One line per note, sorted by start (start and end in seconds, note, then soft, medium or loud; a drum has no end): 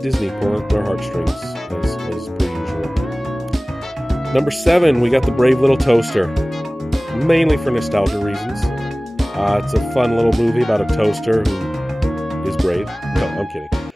0.00 0.23 A#3 medium
0.00 0.23 C#4 medium
0.00 0.23 F4 medium
0.00 0.23 A#4 medium
0.00 closed hi-hat medium
0.13 0.55 F3 medium
0.13 0.55 C#4 medium
0.13 0.55 A#4 loud
0.13 0.73 C5 medium
0.13 muted clean electric guitar stroke soft
0.13 kick loud
0.13 snare loud
0.13 clap medium
0.13 tambourine medium
0.28 0.39 G#2 loud
0.28 0.40 C#4 medium
0.28 closed hi-hat medium
0.42 0.53 F#1 loud
0.42 0.55 A#3 medium
0.42 closed hi-hat medium
0.57 0.67 G#1 loud
0.57 closed hi-hat soft
0.70 1.03 B1 loud
0.70 1.36 A3 medium
0.70 0.83 B3 medium
0.70 1.36 C#4 medium
0.70 1.36 E4 medium
0.70 1.36 F#4 medium
0.70 1.30 C#5 loud
0.70 kick loud
0.70 closed hi-hat medium
0.85 muted clean electric guitar stroke soft
0.85 closed hi-hat medium
0.98 1.11 C#4 medium
0.98 closed hi-hat medium
1.13 1.24 B1 loud
1.13 closed hi-hat medium
1.27 1.33 B2 soft
1.27 1.56 E5 loud
1.27 muted clean electric guitar stroke soft
1.27 kick loud
1.27 snare medium
1.27 clap medium
1.27 tambourine medium
1.42 1.52 B2 medium
1.42 1.53 B3 medium
1.42 closed hi-hat medium
1.55 1.65 F#3 medium
1.55 1.68 C#4 medium
1.55 1.65 E4 loud
1.55 1.65 A4 loud
1.55 1.64 D#5 loud
1.55 closed hi-hat medium
1.70 1.80 F#2 loud
1.70 2.24 C#5 loud
1.70 closed hi-hat soft
1.83 2.05 B2 loud
1.83 2.49 A3 medium
1.83 2.49 C#4 medium
1.83 2.50 E4 medium
1.83 2.50 A4 medium
1.83 kick loud
1.83 closed hi-hat medium
1.98 2.07 F#3 medium
1.98 2.07 E4 medium
1.98 2.07 A4 loud
1.98 closed hi-hat medium
2.12 2.24 D#4 medium
2.12 closed hi-hat medium
2.27 2.37 F#2 medium
2.27 closed hi-hat medium
2.40 2.81 F#3 medium
2.40 2.82 E4 medium
2.40 2.81 A4 loud
2.40 2.94 B4 loud
2.40 kick loud
2.40 snare loud
2.40 clap medium
2.40 tambourine medium
2.55 2.65 F#2 medium
2.55 2.66 D#4 medium
2.55 closed hi-hat medium
2.68 2.79 G#1 loud
2.68 muted clean electric guitar stroke soft
2.68 closed hi-hat medium
2.83 2.93 A1 medium
2.83 2.95 C#4 medium
2.83 closed hi-hat medium
2.96 3.18 B1 loud
2.96 3.62 A3 medium
2.96 3.10 B3 medium
2.96 3.62 C#4 medium
2.96 3.63 E4 medium
2.96 3.04 F4 medium
2.96 3.50 C#5 loud
2.96 kick loud
2.96 closed hi-hat medium
3.03 3.66 F#4 medium
3.12 muted clean electric guitar stroke soft
3.12 closed hi-hat medium
3.25 3.46 B1 loud
3.25 3.38 A3 medium
3.25 closed hi-hat medium
3.40 closed hi-hat medium
3.53 3.85 D#5 medium
3.53 kick loud
3.53 snare loud
3.53 clap medium
3.53 tambourine loud
3.68 3.78 A1 loud
3.68 3.80 C#4 medium
3.68 closed hi-hat medium
3.81 3.91 F#3 loud
3.81 3.91 E4 loud
3.81 3.91 A4 loud
3.81 4.68 E5 loud
3.81 muted clean electric guitar stroke soft
3.81 closed hi-hat medium
3.96 4.07 B1 loud
3.96 4.08 C#4 medium
3.96 closed hi-hat soft
4.09 4.31 C#2 loud
4.09 4.76 A3 medium
4.09 4.76 C#4 medium
4.09 4.76 E4 medium
4.09 4.76 F#4 medium
4.09 muted clean electric guitar stroke soft
4.09 kick loud
4.09 closed hi-hat medium
4.25 4.34 F#3 medium
4.25 4.36 A3 medium
4.25 4.34 E4 medium
4.25 4.33 A4 medium
4.25 closed hi-hat medium
4.38 4.51 G#3 medium
4.38 closed hi-hat medium
4.54 closed hi-hat medium
4.66 5.08 F#3 loud
4.66 5.08 E4 medium
4.66 5.08 A4 loud
4.66 5.26 B4 medium
4.66 muted clean electric guitar stroke soft
4.66 kick loud
4.66 snare loud
4.66 clap medium
4.66 tambourine loud
4.82 4.92 D#2 medium
4.82 4.93 A3 medium
4.82 closed hi-hat medium
4.95 5.06 B1 medium
4.95 5.07 C#4 medium
4.95 open hi-hat medium
5.10 5.20 C#2 loud
5.10 closed hi-hat soft
5.23 5.55 D#2 loud
5.23 5.89 A#3 medium
5.23 5.89 C#4 medium
5.23 5.36 D#4 medium
5.23 5.89 F4 medium
5.23 5.89 G#4 medium
5.23 5.81 C#5 loud
5.23 kick loud
5.23 closed hi-hat medium
5.38 muted clean electric guitar stroke soft
5.38 closed hi-hat medium
5.51 5.64 C#4 medium
5.51 closed hi-hat medium
5.66 5.76 D#2 loud
5.66 closed hi-hat medium
5.80 5.86 D#3 soft
5.80 6.11 F5 loud
5.80 muted clean electric guitar stroke soft
5.80 kick loud
5.80 snare loud
5.80 clap medium
5.80 tambourine medium
5.95 6.05 D#3 medium
5.95 6.06 A#3 medium
5.95 closed hi-hat medium
6.08 6.18 F3 loud
6.08 6.18 C#4 loud
6.08 6.21 C#4 medium
6.08 6.18 G#4 loud
6.08 6.26 D#5 loud
6.08 closed hi-hat medium
6.23 6.33 D#2 loud
6.23 6.80 C#5 loud
6.23 closed hi-hat soft
6.36 6.58 D#3 loud
6.36 7.02 A#3 medium
6.36 7.02 C#4 medium
6.36 7.02 F4 medium
6.36 7.02 G#4 medium
6.36 kick loud
6.36 closed hi-hat loud
6.51 6.60 F3 medium
6.51 6.60 C#4 medium
6.51 6.60 G#4 loud
6.51 closed hi-hat medium
6.65 6.77 D#4 medium
6.65 closed hi-hat medium
6.80 6.90 D#2 medium
6.80 closed hi-hat medium
6.92 7.34 F3 loud
6.92 7.34 C#4 medium
6.92 7.34 G#4 loud
6.92 7.53 C5 loud
6.92 kick loud
6.92 snare loud
6.92 clap medium
6.92 tambourine medium
7.08 7.18 D#2 medium
7.08 7.19 D#4 medium
7.08 closed hi-hat medium
7.21 7.32 C2 loud
7.21 muted clean electric guitar stroke soft
7.21 closed hi-hat medium
7.36 7.46 C#2 medium
7.36 7.48 C#4 medium
7.36 closed hi-hat soft
7.49 7.71 D#2 loud
7.49 8.15 A#3 medium
7.49 8.15 C#4 medium
7.49 7.62 D#4 medium
7.49 8.15 F4 medium
7.49 8.16 G#4 medium
7.49 8.09 C#5 loud
7.49 kick loud
7.49 closed hi-hat medium
7.65 muted clean electric guitar stroke soft
7.65 closed hi-hat medium
7.77 7.99 D#2 medium
7.77 7.90 A#3 medium
7.77 closed hi-hat medium
7.93 closed hi-hat medium
8.06 8.37 F5 loud
8.06 kick loud
8.06 snare loud
8.06 clap medium
8.06 tambourine loud
8.21 8.31 G#1 medium
8.21 8.32 G#3 medium
8.21 closed hi-hat medium
8.34 8.44 F3 medium
8.34 8.44 C#4 loud
8.34 8.44 G#4 loud
8.34 8.52 F#5 loud
8.34 muted clean electric guitar stroke soft
8.34 closed hi-hat medium
8.49 8.59 A#1 medium
8.49 8.60 G#3 medium
8.49 9.07 G#5 loud
8.49 closed hi-hat medium
8.62 8.84 C#2 loud
8.62 9.29 A#3 medium
8.62 9.29 C#4 medium
8.62 9.29 F4 medium
8.62 8.70 G4 medium
8.62 muted clean electric guitar stroke soft
8.62 kick loud
8.62 closed hi-hat medium
8.70 9.32 G#4 medium
8.77 8.87 F3 medium
8.77 8.89 A#3 medium
8.77 8.87 C#4 medium
8.77 8.87 G#4 medium
8.77 closed hi-hat medium
8.91 9.03 C#4 medium
8.91 closed hi-hat medium
9.06 closed hi-hat medium
9.19 9.61 F3 loud
9.19 9.61 C#4 medium
9.19 9.61 A#4 loud
9.19 9.79 D#5 loud
9.19 muted clean electric guitar stroke soft
9.19 kick loud
9.19 snare loud
9.19 clap medium
9.19 tambourine medium
9.34 9.44 D#2 medium
9.34 9.45 C#4 medium
9.34 closed hi-hat medium
9.47 9.58 C2 loud
9.47 9.60 A#3 medium
9.47 closed hi-hat medium
9.62 9.72 C#2 loud
9.62 closed hi-hat soft
9.76 10.08 D#2 loud
9.76 10.42 A#3 medium
9.76 10.42 C#4 medium
9.76 9.88 D#4 medium
9.76 10.42 F4 medium
9.76 10.42 G#4 medium
9.76 10.35 F5 loud
9.76 kick loud
9.76 closed hi-hat medium
9.91 muted clean electric guitar stroke soft
9.91 closed hi-hat medium
10.04 10.17 C#4 medium
10.04 closed hi-hat medium
10.19 10.29 D#2 loud
10.19 closed hi-hat medium
10.32 10.39 D#3 soft
10.32 10.63 G#5 loud
10.32 muted clean electric guitar stroke soft
10.32 kick loud
10.32 snare medium
10.32 clap medium
10.32 tambourine medium
10.47 10.57 D#3 loud
10.47 10.59 A#3 medium
10.47 closed hi-hat medium
10.61 10.71 F3 loud
10.61 10.70 C#4 loud
10.61 10.73 C#4 medium
10.61 10.70 A#4 loud
10.61 10.79 F#5 loud
10.61 closed hi-hat medium
10.76 10.86 D#2 loud
10.76 11.33 F5 loud
10.76 closed hi-hat soft
10.89 11.11 D#3 loud
10.89 11.55 A#3 medium
10.89 11.55 C#4 medium
10.89 11.55 F4 medium
10.89 11.56 A#4 medium
10.89 kick loud
10.89 closed hi-hat medium
11.04 11.13 F3 medium
11.04 11.13 C#4 loud
11.04 11.13 A#4 loud
11.04 closed hi-hat medium
11.17 11.30 D#4 medium
11.17 closed hi-hat medium
11.32 11.42 D#2 loud
11.32 closed hi-hat medium
11.45 11.87 F3 medium
11.45 11.87 C#4 medium
11.45 11.87 A#4 loud
11.45 12.05 C5 loud
11.45 kick loud
11.45 snare loud
11.45 clap medium
11.45 tambourine medium
11.61 11.71 D#2 loud
11.61 11.72 D#4 medium
11.61 closed hi-hat medium
11.74 11.85 C2 loud
11.74 muted clean electric guitar stroke soft
11.74 closed hi-hat medium
11.89 11.99 C#2 loud
11.89 12.00 C#4 medium
11.89 closed hi-hat soft
12.02 12.23 D#2 loud
12.02 12.69 A#3 medium
12.02 12.69 C#4 medium
12.02 12.15 D#4 medium
12.02 12.69 F4 medium
12.02 12.69 A#4 medium
12.02 12.46 C#5 loud
12.02 kick loud
12.02 closed hi-hat medium
12.17 muted clean electric guitar stroke soft
12.17 closed hi-hat medium
12.30 12.52 D#2 loud
12.30 12.43 A#3 medium
12.30 closed hi-hat medium
12.46 12.61 C#5 loud
12.46 closed hi-hat medium
12.59 12.87 D#5 medium
12.59 kick loud
12.59 snare loud
12.59 clap medium
12.59 tambourine medium
12.74 12.84 A#1 medium
12.74 12.85 G#3 medium
12.74 closed hi-hat medium
12.87 12.97 F3 loud
12.87 12.97 C#4 medium
12.87 12.97 G#4 loud
12.87 13.90 G#5 loud
12.87 muted clean electric guitar stroke soft
12.87 closed hi-hat medium
13.02 13.12 C#2 loud
13.02 13.14 G#3 medium
13.02 closed hi-hat medium
13.15 13.35 D#2 loud
13.15 13.30 F3 loud
13.15 13.35 A#3 loud
13.15 13.30 C#4 loud
13.15 13.35 C#4 loud
13.15 13.35 F4 loud
13.15 13.30 G#4 loud
13.15 13.35 A#4 loud
13.15 kick loud
13.15 snare medium
13.15 crash medium
13.72 13.90 D#2 medium
13.72 13.87 F3 loud
13.72 13.90 A#3 loud
13.72 13.90 C#4 loud
13.72 13.87 C#4 loud
13.72 13.90 F4 medium
13.72 13.87 A#4 loud
13.72 13.90 A#4 medium
13.72 kick loud
13.72 snare loud
13.72 crash medium